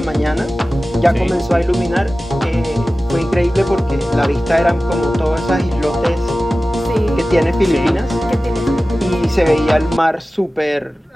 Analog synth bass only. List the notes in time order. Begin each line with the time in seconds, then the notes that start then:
0.03 A#1
0.26 A#1
0.37 A#1
0.49 A#1
0.71 A#1
0.83 A#1
0.94 A#1
1.17 A#1
1.28 A#1
1.40 A#1
1.62 A#1
1.74 A#1
1.85 A#1
2.08 A#1
2.19 A#1
2.31 A#1
2.53 A#1
2.65 A#1
2.76 A#1
2.99 A#1
3.10 A#1
3.21 A#1
3.44 A#1
3.55 A#1
3.67 A#1
3.89 A#1
4.01 A#1
4.12 A#1
4.35 A#1
4.46 A#1
4.58 A#1
4.80 A#1
4.92 A#1
5.03 A#1
5.26 A#1
5.37 A#1
5.49 A#1
5.71 A#1
5.83 A#1
5.94 A#1
6.17 A#1
6.28 A#1
6.40 A#1
6.62 A#1
6.74 A#1
6.85 A#1
7.08 A#1
7.19 A#1
7.30 A#1
7.53 A#1
7.65 A#1
7.76 A#1
7.99 A#1
8.10 A#1
8.21 A#1
8.44 A#1
8.55 A#1
8.67 A#1
8.90 A#1
9.01 A#1
9.12 A#1
9.35 A#1
9.46 A#1
9.58 A#1
9.81 A#1
9.92 A#1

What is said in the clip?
mañana ya Sí. comenzó a iluminar, eh, fue increíble porque la vista eran como todas esas islotes sí. que tiene Filipinas. que tiene Filipinas. Y sí. se veía el mar súper